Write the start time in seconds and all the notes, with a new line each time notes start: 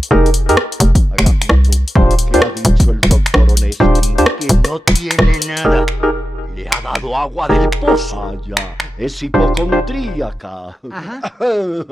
0.03 closed hi-hat
0.11 F1 D#4 G4 G#4 A#4
0.26 closed hi-hat
0.34 open hi-hat
0.49 F2 D#4 G4 G#4 A#4, closed hi-hat
0.57 cross-stick
0.72 closed hi-hat
0.80 F1, open hi-hat
0.95 kick, closed hi-hat
1.18 F1, finger snap, closed hi-hat
1.26 kick, open hi-hat
1.42 finger snap, closed hi-hat
1.49 C2, cross-stick
1.65 closed hi-hat
1.72 open hi-hat
1.88 closed hi-hat
1.96 D#1 D4 F4 G4 C5, kick
2.11 closed hi-hat
2.19 open hi-hat
2.34 D#2 D4 F4 G4 C5, closed hi-hat
2.42 cross-stick
2.57 closed hi-hat
2.65 D#1, open hi-hat
2.80 kick, closed hi-hat
3.03 D#1, finger snap, closed hi-hat
3.11 kick, open hi-hat
3.26 finger snap, closed hi-hat
3.34 A#1, cross-stick
3.49 closed hi-hat
3.57 open hi-hat
3.72 closed hi-hat
3.80 D#1 D4 F4 G4 C5
3.95 closed hi-hat
4.03 open hi-hat
4.18 D#2 D4 F4 G4 C5, closed hi-hat
4.26 cross-stick
4.41 closed hi-hat
4.49 D#1, open hi-hat
4.64 cross-stick, closed hi-hat
4.88 D#1, finger snap, closed hi-hat
4.96 open hi-hat
5.11 finger snap, closed hi-hat
5.19 D#1, cross-stick
5.34 closed hi-hat
5.42 open hi-hat
5.57 closed hi-hat
5.65 F1 D#4 G4 G#4 A#4
5.88 finger snap
6.03 D#4 G4 G#4 A#4
6.72 finger snap
6.95 finger snap
7.49 F1 D#4 G4 G#4 A#4
7.72 finger snap
7.88 D#4 G4 G#4 A#4
8.57 finger snap
8.80 finger snap
9.34 D#1 D4 F4 G4 C5
9.57 finger snap
9.72 D4 F4 G4 C5